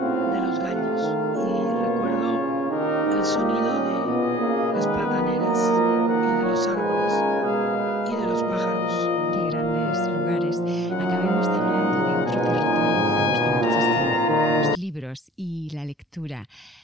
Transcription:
0.00 0.50 A2 medium
0.00 0.31 C4 medium
0.00 1.31 F4 medium
0.00 0.63 F5 medium
0.34 0.67 C4 medium
0.67 1.01 C3 medium
0.67 1.35 A3 medium
0.67 0.76 F5 medium
0.75 0.84 F#5 medium
0.82 1.36 F5 medium
1.02 1.38 D#3 medium
1.36 1.70 C#3 medium
1.36 2.05 A#3 medium
1.36 2.68 F4 medium
1.36 2.69 C#5 medium
1.70 2.05 B2 medium
2.03 2.37 A#2 medium
2.03 2.70 C#4 medium
2.38 2.71 C#3 medium
2.70 3.04 D#3 medium
2.70 3.39 D#4 loud
2.70 3.90 G4 medium
2.70 3.37 A#4 medium
3.05 3.40 G#2 medium
3.38 3.71 A#2 medium
3.38 3.73 A#3 medium
3.38 4.05 D#5 medium
3.72 4.07 A#2 medium
3.72 4.07 C#4 medium
4.05 4.39 B2 medium
4.05 4.39 B3 medium
4.05 4.73 G#4 medium
4.05 4.73 D#5 medium
4.39 4.73 C#3 medium
4.39 4.72 A#3 medium
4.73 5.42 D#3 medium
4.73 5.06 G#3 medium
4.73 5.40 B4 medium
5.06 5.40 B3 medium
5.40 5.74 F#3 medium
5.40 6.45 A#3 medium
5.40 6.07 A#4 medium
5.40 6.07 D#5 medium
5.75 6.07 F3 medium
6.08 6.41 D#3 medium
6.08 6.42 A#4 medium
6.08 6.51 F#5 medium
6.41 6.75 A#2 medium
6.41 6.77 C#5 medium
6.75 7.08 G#2 medium
6.75 7.39 G#3 medium
6.75 7.08 B4 medium
6.75 7.46 G#5 medium
7.09 7.44 C#3 medium
7.09 7.41 A#4 medium
7.42 7.88 B2 medium
7.42 8.10 G#3 medium
7.42 7.76 G#4 medium
7.42 8.12 F5 medium
7.77 8.11 B4 medium
8.11 9.47 A#2 medium
8.11 8.46 A#3 medium
8.11 9.20 A#4 medium
8.11 9.49 D#5 medium
8.47 8.83 F#3 medium
8.82 9.18 F3 medium
9.17 9.51 D#3 medium
9.50 10.53 A#2 medium
9.50 9.88 A#3 medium
9.50 10.51 F4 medium
9.50 10.53 F5 medium
9.87 10.23 F#3 medium
10.21 10.56 F3 medium
10.56 10.89 F3 medium
10.89 11.25 F#2 medium
10.89 11.54 F#3 medium
10.89 12.22 D#4 medium
10.89 11.27 F#5 medium
11.23 11.59 G#2 medium
11.23 11.58 F5 medium
11.57 11.93 F#2 medium
11.57 11.94 A#2 medium
11.57 12.25 F#5 medium
11.91 12.25 A#2 medium
11.91 12.28 C#3 medium
12.25 12.61 G#2 medium
12.25 12.60 B2 medium
12.25 13.59 D#4 medium
12.25 13.59 G#5 loud
12.59 12.93 F#2 medium
12.59 12.96 A#2 medium
12.93 13.27 F2 medium
12.93 13.30 G#2 medium
13.27 13.61 D#2 medium
13.27 13.63 B2 loud
13.60 13.95 D2 medium
13.60 13.95 A#2 loud
13.60 14.75 F4 loud
13.60 14.28 A#5 loud
13.95 14.28 F2 medium
13.95 14.28 A#2 medium
14.28 14.61 A#2 medium
14.28 14.64 D#3 loud
14.28 14.75 A#5 medium
14.62 14.75 G#2 medium
14.62 14.75 D3 loud

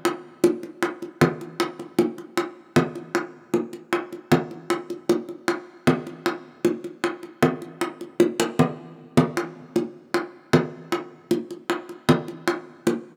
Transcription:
0.05 high bongo medium
0.44 high bongo medium
0.63 high bongo soft
0.83 high bongo medium
1.02 high bongo soft
1.21 high bongo medium
1.21 low bongo medium
1.41 high bongo soft
1.60 high bongo medium
1.79 high bongo soft
1.99 high bongo medium
2.18 high bongo soft
2.37 high bongo medium
2.76 high bongo medium
2.76 low bongo medium
2.95 high bongo soft
3.15 high bongo medium
3.54 high bongo medium
3.73 high bongo soft
3.93 high bongo medium
4.12 high bongo soft
4.32 high bongo medium
4.32 low bongo medium
4.51 high bongo soft
4.70 high bongo medium
4.90 high bongo soft
5.09 high bongo medium
5.29 high bongo soft
5.48 high bongo medium
5.87 high bongo medium
5.87 low bongo medium
6.07 high bongo soft
6.26 high bongo medium
6.65 high bongo medium
6.84 high bongo soft
7.04 high bongo medium
7.23 high bongo soft
7.43 high bongo medium
7.43 low bongo medium
7.62 high bongo soft
7.81 high bongo medium
8.01 high bongo soft
8.20 high bongo medium
8.40 high bongo medium
8.59 low bongo medium
9.17 low bongo loud
9.37 high bongo medium
9.76 high bongo medium
10.14 high bongo medium
10.53 high bongo medium
10.53 low bongo medium
10.92 high bongo medium
11.31 high bongo medium
11.51 high bongo soft
11.70 high bongo medium
11.89 high bongo soft
12.09 high bongo medium
12.09 low bongo medium
12.28 high bongo soft
12.48 high bongo medium
12.87 high bongo medium

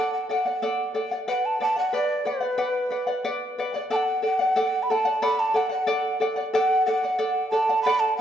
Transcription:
0.00 0.28 A4 medium
0.00 0.29 D5 medium
0.00 0.11 F#5 medium
0.00 0.29 F#5 medium
0.14 0.28 F#5 medium
0.29 0.45 A4 soft
0.29 0.46 D5 medium
0.29 0.91 F#5 medium
0.29 0.44 F#5 medium
0.46 0.62 D5 soft
0.46 0.62 F#5 soft
0.62 0.93 A4 medium
0.62 0.94 D5 medium
0.62 0.95 F#5 medium
0.94 1.11 A4 medium
0.94 1.11 D5 medium
0.94 1.10 F#5 medium
1.11 1.27 D5 soft
1.11 1.27 F#5 soft
1.28 1.59 B4 medium
1.28 1.60 D5 medium
1.28 1.61 F#5 medium
1.28 1.47 F#5 medium
1.45 1.61 A5 medium
1.60 1.77 B4 medium
1.60 1.77 D5 medium
1.60 1.75 F#5 medium
1.60 1.77 A5 medium
1.76 1.92 D5 soft
1.76 1.93 F#5 soft
1.76 1.93 F#5 medium
1.93 2.24 B4 medium
1.93 2.25 D5 medium
1.93 2.27 D5 medium
1.93 2.26 F#5 medium
2.25 2.42 B4 medium
2.25 3.58 B4 medium
2.25 2.41 D5 medium
2.25 2.39 F#5 medium
2.40 2.57 D5 soft
2.40 2.57 F#5 soft
2.58 2.89 B4 medium
2.58 2.90 D5 medium
2.58 2.90 F#5 medium
2.91 3.08 B4 medium
2.91 3.07 D5 medium
2.91 3.06 F#5 medium
3.07 3.23 D5 soft
3.07 3.24 F#5 medium
3.25 3.57 B4 medium
3.25 3.58 D5 medium
3.25 3.58 F#5 medium
3.58 3.74 B4 medium
3.58 3.75 D5 medium
3.58 3.73 F#5 medium
3.74 3.90 D5 soft
3.74 3.90 F#5 soft
3.90 4.21 A4 medium
3.90 4.22 D5 medium
3.90 4.22 F#5 medium
3.90 3.97 A5 medium
3.96 4.22 F#5 medium
4.22 4.39 A4 medium
4.22 4.39 D5 medium
4.22 4.38 F#5 medium
4.22 4.84 F#5 medium
4.39 4.55 D5 soft
4.39 4.56 F#5 medium
4.56 4.89 A4 medium
4.56 4.89 D5 medium
4.56 4.90 F#5 medium
4.83 4.92 B5 medium
4.90 5.06 A4 medium
4.90 5.05 D5 medium
4.90 5.04 F#5 medium
4.90 5.24 A5 medium
5.05 5.21 D5 soft
5.05 5.21 F#5 medium
5.22 5.53 A4 medium
5.22 5.53 D5 medium
5.22 5.54 F#5 medium
5.22 5.41 B5 loud
5.39 5.58 A5 medium
5.54 5.71 A4 medium
5.54 5.70 D5 medium
5.54 5.68 F#5 medium
5.54 5.72 F#5 medium
5.69 5.86 D5 soft
5.69 5.87 F#5 medium
5.69 6.18 F#5 medium
5.87 6.19 A4 medium
5.87 6.20 D5 medium
5.87 6.20 F#5 medium
6.20 6.37 A4 medium
6.20 6.36 D5 medium
6.20 6.35 F#5 medium
6.36 6.53 D5 soft
6.36 6.53 F#5 medium
6.54 6.85 A4 medium
6.54 6.86 D5 medium
6.54 6.85 F#5 medium
6.54 6.87 F#5 medium
6.86 7.03 A4 medium
6.86 7.03 D5 medium
6.86 7.49 F#5 medium
6.86 7.02 F#5 medium
7.04 7.18 D5 soft
7.04 7.18 F#5 soft
7.19 7.51 A4 medium
7.19 7.51 D5 medium
7.19 7.52 F#5 medium
7.51 7.69 A4 medium
7.51 7.69 D5 medium
7.51 7.68 F#5 medium
7.51 7.82 A5 medium
7.69 7.85 D5 soft
7.69 7.86 F#5 medium
7.83 8.18 A4 medium
7.83 8.19 D5 medium
7.83 8.01 B5 loud
7.87 8.20 F#5 medium
8.00 8.16 A5 medium
8.17 8.21 F#5 medium

